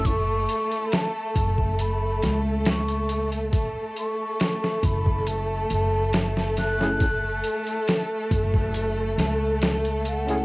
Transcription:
<<
  \new Staff \with { instrumentName = "Flute" } { \time 4/4 \key fis \minor \tempo 4 = 69 cis'''4 a''4 b''8 r8 cis'''8. r16 | r8 cis'''4 b''8 a''4. fis'''8~ | fis'''4 r2 r8 fis''8 | }
  \new Staff \with { instrumentName = "Violin section" } { \time 4/4 \key fis \minor <a a'>1 | <a a'>1~ | <a a'>1 | }
  \new Staff \with { instrumentName = "Reed electric piano" } { \time 4/4 \key fis \minor r1 | r2. r8. <a cis' e' gis'>16 | r2. r8. <a cis' e' gis'>16 | }
  \new Staff \with { instrumentName = "Upright bass" } { \clef bass \time 4/4 \key fis \minor fis,,8 r4 fis,,4 cis,4. | r4. fis,,4 fis,,4.~ | fis,,8 r4 fis,,4 cis,4. | }
  \new DrumStaff \with { instrumentName = "Drums" } \drummode { \time 4/4 <hh bd>8 hh16 hh16 <hh sn>8 <hh bd>16 bd16 hh8 <hh sn>8 <hh sn>16 hh16 hh16 hh16 | <hh bd>8 hh8 <hh sn>16 sn16 <hh bd>16 bd16 hh8 hh8 <hh sn>16 sn16 <hh sn>16 sn16 | <hh bd>8 hh16 hh16 <hh sn>8 <hh bd>16 bd16 hh8 <hh sn>8 <hh sn>16 hh16 hh16 hh16 | }
>>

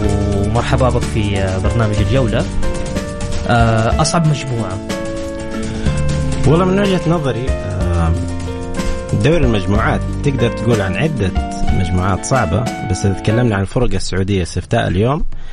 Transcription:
<<
  \new Staff \with { instrumentName = "String section" } { \time 6/8 \key g \minor \tempo 4. = 62 <a' d'' fis'' d'''>2. | r2. | r2. | r2. |
r2. | r2. | r2. | }
  \new Staff \with { instrumentName = "Grand piano" } { \time 6/8 \key g \minor a'2~ a'8 c''8 | d''4 c''8 d''4 f''8 | e''4. cis''4 a'8 | c''4 bes'8 c''4 ees''8 |
d''4. c''4 d''8 | d''4 c''8 d''4 f''8 | fis''4 e''8 fis''4 cis''8 | }
  \new Staff \with { instrumentName = "Upright piano" } { \time 6/8 \key g \minor d8 a8 d'8 a8 <fis' fis''>8 <d' d''>8 | g8 d'8 f'8 bes'4 f'8 | a8 e'8 a8 e'4 a8 | d8 c'8 f'8 a'4 f'8 |
f8 c'8 bes'8 f4 c'8 | g8 d'8 bes'8 g4 d'8 | a8 e'8 a8 e'4 a8 | }
  \new Staff \with { instrumentName = "Clean electric guitar" } { \time 6/8 \key g \minor <d a d' fis' a'>4 <a d' fis' a'>8 <d a d' fis' a'>4 <d' fis' a'>8 | <g, d f bes d' bes'>16 <f bes d' bes'>8 <f bes d' bes'>16 <f bes d' bes'>8 <g, d f bes d' bes'>16 <f bes d' bes'>8 <f bes d' bes'>16 <f bes d' bes'>8 | <a, e a cis' e' a'>16 <a cis' e' a'>8 <a cis' e' a'>16 <a cis' e' a'>8 <a, e a cis' e' a'>16 <a cis' e' a'>8 <a cis' e' a'>16 <a cis' e' a'>8 | <d a c' f' a'>16 <c' f' a'>8 <c' f' a'>16 <c' f'>8 <d a c' f' a'>16 <c' f' a'>8 <c' f' a'>16 <a c' f' a'>8 |
<f c' f' bes'>16 <c' f' bes'>8 <c' f' bes'>16 <f c' f' bes'>8 <f c' f' bes'>16 <c' f' bes'>8 <c' f' bes'>16 <f c' f' bes'>8 | <g, d f bes d' bes'>16 <f bes d' bes'>8 <f bes d' bes'>16 <f bes d' bes'>8 <g, d f bes d' bes'>16 <f bes d' bes'>8 <f bes d' bes'>16 <f bes d' bes'>8 | <a, e a cis' e' a'>16 <a cis' e' a'>8 <a cis' e' a'>16 <a cis' e' a'>8 <a, e a cis' e' a'>16 <a cis' e' a'>8 <a cis' e' a'>16 <a cis' e' a'>8 | }
  \new Staff \with { instrumentName = "Fingered electric bass" } { \clef bass \time 6/8 \key g \minor d,4 d,2 | g,,2. | a,,2. | d,2. |
f,2. | g,,2. | a,,2. | }
  \new DrumStaff \with { instrumentName = "Drums" } \drummode { \time 6/8 <hh bd>8 hh8 hh8 <hh sn>8 hh8 <hh bd>8 | <cymc bd>8 hh8 hh8 <hh sn>8 hh8 <hh bd>8 | <hh bd>8 hh8 hh8 <hh sn>8 hh8 hh8 | <hh bd>8 hh8 hh8 <hh sn>8 hh8 <hh bd>8 |
<hh bd>8 hh8 hh8 <hh sn>8 hh8 <hh bd>8 | <hh bd>8 hh8 hh8 <hh sn>8 hh8 <hh bd>8 | <hh bd>8 hh8 <hh sn>8 <hh sn>8 hh8 hh8 | }
>>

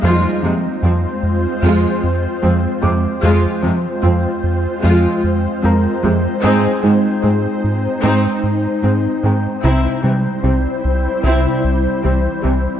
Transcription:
<<
  \new Staff \with { instrumentName = "Grand piano" } { \time 4/4 \key f \dorian \tempo 4 = 75 <c'' c''' f'''>2. r8 d'''8~ | d'''2~ d'''8 r8 <bes' bes''>4 | <aes' aes''>2. r8 g''8 | bes''2. r4 | }
  \new Staff \with { instrumentName = "Ambient pad" } { \time 4/4 \key f \dorian << { <aes c' c''>1 | <aes c' c''>1~ | <aes c' c''>1 | <g c' c''>1 | } \\ { f'1 | f'1 | ees'1 | e'1 | } >> }
  \new Staff \with { instrumentName = "Synth pluck" } { \clef bass \time 4/4 \key f \dorian f8 c'8 f'8 r8 f8 r8 aes8 aes8 | f8 c'8 f'8 r8 f8 r8 aes8 aes8 | aes8 ees'8 aes'8 r8 aes8 r8 c'8 c'8 | c8 g8 c'8 r8 c8 r8 e8 e8 | }
  \new Staff \with { instrumentName = "Viola section" } { \clef bass \time 4/4 \key f \dorian <aes f'>8 <c aes>8 <f c'>8 r8 <aes f'>8 r8 <f c'>8 <c aes>8 | <aes f'>8 <c aes>8 <f c'>8 r8 <aes f'>8 r8 <f c'>8 <c aes>8 | <c' ees'>8 <ees aes>8 <aes c'>8 r8 <c' ees'>8 r8 <aes c'>8 <ees aes>8 | <c' e'>8 <e g>8 <g c'>8 r8 <c' e'>8 r8 <g c'>8 <e g>8 | }
  \new Staff \with { instrumentName = "Cello section" } { \clef bass \time 4/4 \key f \dorian f,8 f,8 f,8 r8 f,8 r8 f,8 f,8 | f,8 f,8 f,8 r8 f,8 r8 f,8 f,8 | aes,8 aes,8 aes,8 r8 aes,8 r8 aes,8 aes,8 | c8 c8 c8 r8 c8 r8 c8 c8 | }
  \new Staff \with { instrumentName = "Analog synth bass" } { \clef bass \time 4/4 \key f \dorian f,8 f8 f,8 f,8 f,8 f,8 f,8 f,8 | f,8 f8 f,8 f,8 f,8 f,8 f,8 f,8 | aes,8 aes8 aes,8 aes,8 aes,8 aes,8 aes,8 aes,8 | c,8 c8 c,8 c,8 c,8 c,8 c,8 c,8 | }
>>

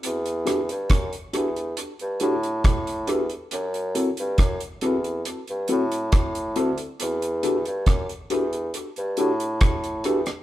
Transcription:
<<
  \new Staff \with { instrumentName = "Tine electric piano" } { \time 4/4 \key e \minor \tempo 4 = 69 r8 <d' fis' g' a'>16 r8. <d' fis' g' a'>16 r8. <d' fis' g' a'>16 r8. <d' fis' g' a'>16 r16 | r8 <c' e' fis' a'>16 r8. <c' e' fis' a'>16 r8. <c' e' fis' a'>16 r8. <c' e' fis' a'>16 <fis' a'>16 | r8 <d' fis' g' a'>16 r8. <d' fis' g' a'>16 r8. <d' fis' g' a'>16 r8. <d' fis' g' a'>16 r16 | }
  \new Staff \with { instrumentName = "Bassoon" } { \clef bass \time 4/4 \key e \minor e,8. g,16 fis,16 r16 e,8 r16 g,16 a,8 a,8 e,16 r16 | fis,8. g,16 fis,16 r16 e,8 r16 g,16 a,8 a,8 d,16 r16 | e,8. g,16 fis,16 r16 e,8 r16 g,16 a,8 a,8 e,16 r16 | }
  \new DrumStaff \with { instrumentName = "Drums" } \drummode { \time 4/4 hh16 hh16 <hh ss>16 hh16 <hh bd ss>16 hh16 hh16 hh16 hh16 hh16 hh16 hh16 <hh bd ss>16 hh16 hh16 hh16 | hh16 hh16 hh16 hh16 <hh bd ss>16 hh16 hh16 hh16 hh16 hh16 hh16 hh16 <hh bd ss>16 hh16 hh16 hh16 | hh16 hh16 hh16 hh16 <hh bd ss>16 hh16 hh16 hh16 hh16 hh16 hh16 hh16 <hh bd ss>16 hh16 hh16 <hh ss>16 | }
>>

